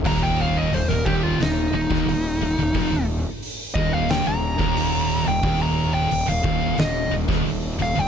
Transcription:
<<
  \new Staff \with { instrumentName = "Lead electric guitar" } { \time 4/4 \key ees \major \tempo 4 = 89 bes''16 g''16 f''16 ees''16 c''16 bes'16 g'16 f'16 ees'8 ees'4.~ | ees'8 r4 ees''16 f''16 g''16 bes''4. g''16~ | g''16 bes''8 g''8 f''8. ees''8 r4 f''16 g''16 | }
  \new Staff \with { instrumentName = "Distorted electric guitar" } { \clef bass \time 4/4 \key ees \major ees,4 ees,16 ees,16 ees,8 ees,8 ees,16 ees,16 ees,8 ees,16 ees,16 | f,16 ees,8 r8. ees,8. ees,8 ees,4 ees,16 | ees,4 ees,16 ees,16 ees,8 ees,8 ees,16 ees,16 ees,8 ees,16 ees,16 | }
  \new Staff \with { instrumentName = "Distorted electric guitar" } { \clef bass \time 4/4 \key ees \major ees,4 ees,16 ees,16 ees,8 ees,8 ees,16 ees,16 ees,8 ees,16 ees,16 | f,16 ees,8 r8. ees,8. ees,8 ees,4 ees,16 | ees,4 ees,16 ees,16 ees,8 ees,8 ees,16 ees,16 ees,8 ees,16 ees,16 | }
  \new Staff \with { instrumentName = "Distorted electric guitar" } { \clef bass \time 4/4 \key ees \major ees,4 ees,16 ees,16 ees,8 ees,8 ees,16 ees,16 ees,8 ees,16 ees,16 | f,16 ees,8 r8. ees,8. ees,8 ees,4 ees,16 | ees,4 ees,16 ees,16 ees,8 ees,8 ees,16 ees,16 ees,8 ees,16 ees,16 | }
  \new Staff \with { instrumentName = "Fingered electric bass" } { \clef bass \time 4/4 \key ees \major ees,,4 ees,,16 ees,,16 ees,,8 ees,,8 ees,,16 ees,,16 ees,,8 ees,,16 ees,,16 | f,,16 ees,,8 r8. ees,,8. ees,,8 ees,,4 ees,,16 | ees,,4 ees,,16 ees,,16 ees,,8 ees,,8 ees,,16 ees,,16 ees,,8 ees,,16 ees,,16 | }
  \new DrumStaff \with { instrumentName = "Drums" } \drummode { \time 4/4 <cymc hho bd>4 hho8 bd8 <hho sn>8. <bd sn>16 hho4 | <hho bd>4 hho8 bd8 <hho sn>8. bd16 hho4 | <hho bd>4 hho8 bd8 <hho sn>8. <bd sn>16 hho4 | }
>>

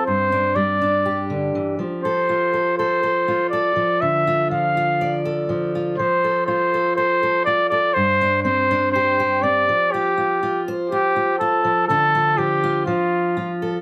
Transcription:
<<
  \new Staff \with { instrumentName = "Trumpet" } { \time 4/4 \key f \major \tempo 4 = 122 c''4 d''4. r4. | c''4. c''4. d''4 | e''4 f''4. r4. | c''4 c''4 c''4 d''8 d''8 |
c''4 c''4 c''4 d''4 | g'4. r8 g'4 a'4 | a'4 g'4 f'4. r8 | }
  \new Staff \with { instrumentName = "Steel-string acoustic guitar" } { \time 4/4 \key f \major << { r8 d'4 d'8 g'2 | a'4 a'8 a'8 a'4 a'8 r8 | r8 f'4 f'8 d''8 a'4 f'8 | r8 a'4 a'8 a'8 a'4 a'8 |
r8 d'4 d'8 g'8 g'4 r8 | f'8 r8 f'8 c''8 f'8 r8 f'8 r8 | <f f'>8 f'4 f'8 r4. a'8 | } \\ { g,4 g4. d8 e8 f8~ | f8 f'2 f'4 f8 | d4 f2 f4 | f4 f'2 f'4 |
g,4 c'2 c'8 f8~ | f8 f'8 r4. f'8 r8 f8 | d4 f4 f4 f'4 | } >> }
>>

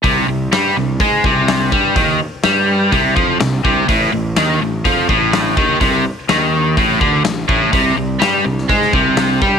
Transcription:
<<
  \new Staff \with { instrumentName = "Overdriven electric guitar" } { \clef bass \time 4/4 \key c \dorian \tempo 4 = 125 c8 c8 g8 c8 aes8 c4 g8 | ees8 r8 g4 c8 f8 c8 c8 | a,8 a,8 ees8 a,8 f8 a,4 ees8 | c8 r8 ees4 a,8 d8 a,8 a,8 |
c8 c8 g8 c8 aes8 c4 g8 | }
  \new Staff \with { instrumentName = "Fingered electric bass" } { \clef bass \time 4/4 \key c \dorian c,8 c,8 g,8 c,8 aes,8 c,4 g,8 | ees,8 r8 g,4 c,8 f,8 c,8 c,8 | a,,8 a,,8 ees,8 a,,8 f,8 a,,4 ees,8 | c,8 r8 ees,4 a,,8 d,8 a,,8 a,,8 |
c,8 c,8 g,8 c,8 aes,8 c,4 g,8 | }
  \new DrumStaff \with { instrumentName = "Drums" } \drummode { \time 4/4 <hho bd>4 <hho sn>4 <hho bd>8 bd8 <hho sn>8 bd8 | <hho bd>4 <hho sn>4 <hho bd>8 bd8 <hho sn>8 bd8 | <hho bd>4 <hho sn>4 <hho bd>8 bd8 <hho sn>8 bd8 | <hho bd>4 <hho sn>4 <hho bd>8 bd8 <hho sn>8 bd8 |
<hho bd>4 <hho sn>8. sn16 <hho bd>16 sn16 bd8 <hho sn>8 bd8 | }
>>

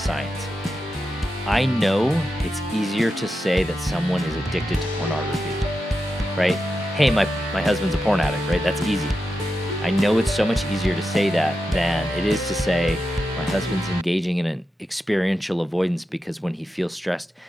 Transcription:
<<
  \new Staff \with { instrumentName = "Electric slide guitar" } { \time 4/4 \key g \mixolydian \tempo 4 = 103 r1 | r1 | \key g \major a'8 g'4 d''4. e''4 | d''4 b'4 a'4. r8 |
a'8 g'4 d''4. e''4 | d''4 c''4 a'4. r8 | }
  \new Staff \with { instrumentName = "Lead electric guitar" } { \time 4/4 \key g \mixolydian f''16 d''16 bes'16 g'16 bes'16 g'16 f'16 d'16 f'8 d'4.~ | d'4. r2 r8 | \key g \major r1 | r1 |
r1 | r1 | }
  \new Staff \with { instrumentName = "Distorted electric guitar" } { \clef bass \time 4/4 \key g \mixolydian g,8 d8 g8 b8 g8 d'8 b8 d'8 | f8 f8 a8 c'8 d8 fis'8 c'8 fis'8 | \key g \major <g, d g b d'>8 <g, d g b d'>8 <g, d g b d'>8 <g, d g b d'>8 <g, d g b d'>8 <g, d g b d'>8 <g, d g b d'>8 <g, d g b d'>8 | <d fis a d'>8 <d fis a d'>8 <d fis a d'>8 <d fis a d'>8 <d fis a d'>8 <d fis a d'>8 <d fis a d'>8 <g, d g b d'>8 |
<g, d g b d'>8 <g, d g b d'>8 <g, d g b d'>8 <g, d g b d'>8 <g, d g b d'>8 <g, d g b d'>8 <g, d g b d'>8 <g, d g b d'>8 | <c g c' e'>8 <c g c' e'>8 <c g c' e'>8 <c g c' e'>8 <c g c' e'>8 <c g c' e'>8 <c g c' e'>8 <c g c' e'>8 | }
  \new Staff \with { instrumentName = "Distorted electric guitar" } { \clef bass \time 4/4 \key g \mixolydian g,8 g8 d8 g8 d'8 g8 d8 b8 | f8 a8 f8 a8 d8 a8 d8 c'8 | \key g \major <g, d g>8 <g, d g>8 <g, d g>8 <g, d g>8 <g, d g>8 <g, d g>8 <g, d g>8 <g, d g>8 | <d a d'>8 <d a d'>8 <d a d'>8 <d a d'>8 <d a d'>8 <d a d'>8 <d a d'>8 <g, d g>8 |
<g, d g>8 <g, d g>8 <g, d g>8 <g, d g>8 <g, d g>8 <g, d g>8 <g, d g>8 <g, d g>8 | <c g c'>8 <c g c'>8 <c g c'>8 <c g c'>8 <c g c'>8 <c g c'>8 <c g c'>8 <c g c'>8 | }
  \new Staff \with { instrumentName = "Picked electric bass" } { \clef bass \time 4/4 \key g \mixolydian g,,4. d,8 g,,8 g,4 g,,8 | f,,8 r4. d,8 d,8. c,16 b,,16 a,,16 | \key g \major g,,4. g,,16 r16 g,,8 g,4. | d,4. d,8 d,8 d,4 g,,8 |
g,,4. g,,16 r16 g,,8 g,4. | c,4. c,8 c,8 c,8. b,,16 a,,16 g,,16 | }
  \new DrumStaff \with { instrumentName = "Drums" } \drummode { \time 4/4 <hho bd>8 hho8 <hho sn>8 hho8 <hho bd>8 <hho bd sn>8 <hho sn>8 hho8 | <hho bd>8 hho16 sn16 <hho sn>8 hho8 <hho bd>8 <hho bd>8 sn16 tommh16 toml16 tomfh16 | <cymc bd>4 <hho sn>16 sn16 bd8 <hho bd>8 bd8 <hho sn>4 | <hho bd>4 <hho sn>8 bd8 <hho bd>8 bd8 <hho sn>8 bd8 |
hho4 <hho sn>8 bd8 <hho bd>8 bd8 <hho sn>4 | <hho bd>4 <hho sn>8 bd8 <hho bd>8 bd8 <hho sn>4 | }
>>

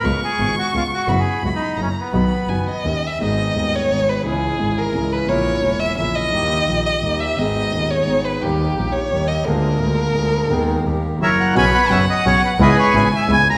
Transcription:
<<
  \new Staff \with { instrumentName = "Violin" } { \time 3/4 \key b \major \tempo 4 = 172 cis'''2. | b''2 ais''4 | b''4 gis''8 dis''4 e''8 | \key gis \minor dis''4. cis''4 b'8 |
gis'4. ais'4 b'8 | cis''4. e''8 e''8 dis''8~ | dis''4. dis''4 e''8 | dis''4. cis''4 b'8 |
g'4. cis''4 dis''8 | ais'2.~ | ais'2 r4 | \key b \major b''4 fis''2 |
gis''2. | }
  \new Staff \with { instrumentName = "Bandoneon" } { \time 3/4 \key b \major << { ais'8 gis'4 fis'8 eis'8 fis'8~ | fis'16 gis'8. fis'16 dis'8. cis'8 b8~ | b2 r4 | \key gis \minor r2. |
r2. | r2. | r2. | r2. |
r2. | r2. | r2 e''8 fis''8 | \key b \major gis''8 fis''8 e''8 dis''8 cis''8 b'8 |
dis''8 cis''8 gis''8 e''8 gis''8 ais''8 | } \\ { r2. | r2. | r2. | r2. |
r2. | r2. | r2. | r2. |
r2. | r2. | r2 <ais' cis''>4 | <b' cis''>4. r4. |
<gis' b'>4. r4. | } >> }
  \new Staff \with { instrumentName = "Bandoneon" } { \time 3/4 \key b \major r2. | r2. | r2. | \key gis \minor <b dis' gis'>4 <b dis' gis'>4 <b dis' gis'>4 |
<cis' e' gis'>4 <cis' e' gis'>4 <cis' e' gis'>4 | <cis' e' ais'>4 <cis' e' ais'>4 <cis' e' ais'>4 | <ais dis' g'>4 <ais dis' g'>4 <ais dis' g'>4 | <b dis' gis'>4 <b dis' gis'>4 <b dis' gis'>4 |
<ais dis' g'>4 <ais dis' g'>4 <ais dis' g'>4 | <ais d' gis'>4 <ais d' gis'>4 <ais d' gis'>4 | <b dis' gis'>4 <ais dis' g'>4 <ais e' fis'>4 | \key b \major <b cis' fis'>8 r8 <b cis' fis'>8 r8 <b cis' fis'>8 r8 |
<b cis' e'>8 r8 <b cis' e'>8 r8 <b cis' e'>8 r8 | }
  \new Staff \with { instrumentName = "Grand piano" } { \clef bass \time 3/4 \key b \major <cis, cis gis b eis'>8 r8 <gis,, gis, cis gis b eis'>8 r8 <cis, cis gis b eis'>8 r8 | <fis, cis fis b e'>8 r8 <cis, cis fis b e'>8 r8 <fis, cis fis ais e'>8 r8 | <b,, b, dis fis b fis'>8 r8 <fis,, fis, dis fis b fis'>8 r8 <dis, dis ais cis' g'>8 r8 | \key gis \minor <gis,, gis, dis gis b gis'>4 <dis,, dis, dis gis b gis'>4 <gis,, gis, dis gis b gis'>4 |
<cis, cis e gis e'>4 <gis,, gis, cis e gis e'>4 <cis, cis e gis e'>4 | <ais,, ais, cis e ais e'>4 <e,, e, cis e ais e'>4 <ais,, ais, cis e ais e'>4 | <dis, dis g ais g'>4 <ais,, ais, dis g ais g'>4 <dis, dis g ais g'>4 | <gis,, gis, dis gis b gis'>4 <dis,, dis, dis gis b gis'>4 <gis,, gis, dis gis b gis'>4 |
<dis, dis g ais g'>4 <ais,, ais, dis g ais g'>4 <dis, dis g ais g'>4 | <d, d gis ais eis'>4 <d, d gis ais eis'>4 <d, d gis ais eis'>4 | <dis, dis gis b gis'>4 <dis, dis g ais g'>4 <fis, cis fis ais e'>4 | \key b \major <b,, b, cis fis b fis'>8 r8 <fis,, fis, cis fis b fis'>8 r8 <b,, b, cis fis b fis'>8 r8 |
<cis, cis gis b e'>8 r8 <gis,, gis, cis gis b e'>8 r8 <cis, cis gis b e'>8 r32 cis,32 r16 | }
  \new Staff \with { instrumentName = "Double bass" } { \clef bass \time 3/4 \key b \major cis,8 r8 gis,,8 r8 cis,8 r8 | fis,,8 r8 cis,8 r8 fis,,8 r8 | b,,8 r8 fis,,8 r8 dis,8 r8 | \key gis \minor gis,,4 dis,4 gis,,4 |
cis,4 gis,,4 cis,4 | ais,,4 e,,4 ais,,4 | dis,4 ais,,4 dis,4 | gis,,4 dis,4 gis,,4 |
dis,4 ais,,4 dis,4 | d,4 d,4 d,4 | dis,4 dis,4 fis,,4 | \key b \major b,,8 r8 fis,,8 r8 b,,8 r8 |
cis,8 r8 gis,,8 r8 cis,8 d,8 | }
>>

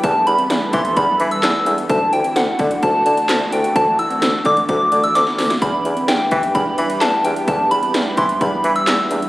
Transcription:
<<
  \new Staff \with { instrumentName = "Soft synth lead" } { \time 4/4 \key e \minor \tempo 4 = 129 a''8 b''4 c'''8 b''8. e'''16 e'''8. r16 | a''8 g''8 fis''4 a''8 a''4 g''8 | a''8 e'''4 d'''8 d'''8. e'''16 d'''8. r16 | b''4 g''4 b''8 b''8 a''8 g''8 |
a''8 b''4 c'''8 b''8. e'''16 e'''8. r16 | }
  \new Staff \with { instrumentName = "Synth arpeggio sound" } { \time 4/4 \key e \minor r16 d'16 e'16 c'16 d'16 e'8 d'16 d'16 e'16 d'8 e'16 e'16 d'16 e'16 | r16 d'16 e'16 c'16 d'16 e'8 d'16 d'16 fis'16 d'8 fis'16 fis'16 e'16 fis'16 | r16 d'16 e'16 c'16 d'16 e'8 d'16 d'16 fis'16 d'8 fis'16 fis'16 e'16 fis'16 | r16 d'16 e'16 c'16 d'16 e'8 d'16 d'16 e'16 d'8 e'16 e'16 d'16 e'16 |
r16 d'16 e'16 c'16 d'16 e'8 d'16 d'16 e'16 d'8 e'16 e'16 d'16 e'16 | }
  \new Staff \with { instrumentName = "Analog synth pad" } { \time 4/4 \key e \minor << { <g b a'>1 | <a d' fis'>1~ | <a d' fis'>1 | <g b g'>1~ |
<g b g'>1 | } \\ { e1~ | e1~ | e1~ | e1~ |
e1 | } >> }
  \new Staff \with { instrumentName = "Bassoon" } { \clef bass \time 4/4 \key e \minor e,16 r16 e,16 r16 e,16 r16 e16 r16 e,16 r16 e16 r16 e,16 r16 e,16 r16 | d,16 r16 d,16 r16 d,16 r16 d16 r16 d,16 r16 d16 r16 d,16 r16 d,16 r16 | d,16 r8. d,16 r16 d16 r16 d,16 r16 d16 r16 d,16 r16 d,16 r16 | e,16 r16 e,16 r16 e,16 r16 e16 r16 e,16 r16 e16 r16 e,16 r16 e,16 r16 |
e,16 r16 e,16 r16 e,16 r16 e16 r16 e,16 r16 e16 r16 e,16 r16 e,16 r16 | }
  \new DrumStaff \with { instrumentName = "Drums" } \drummode { \time 4/4 <hh bd>8 hh16 hh16 <hh sn>8 <hh bd>16 hh16 <hh bd>8 hh16 hh16 <hc hh sn>8 hh16 hh16 | <hh bd>8 hh16 hh16 <hh sn>8 <hh bd>16 hh16 <hh bd>8 hh16 hh16 <hc hh sn>8 hh16 hh16 | <hh bd>8 hh16 hh16 <hh sn>8 <hh bd>16 hh16 <hh bd>8 hh16 hh16 <hh sn>16 sn16 <hho sn>16 <hh sn>16 | <hh bd>8 hh16 hh16 <hh sn>8 <hh bd>16 hh16 <hh bd>8 hh16 hh16 <hc hh sn>8 hh16 hh16 |
<hh bd>8 hh16 hh16 <hh sn>8 <hh bd>16 hh16 <hh bd>8 hh16 hh16 <hc hh sn>8 hh16 hh16 | }
>>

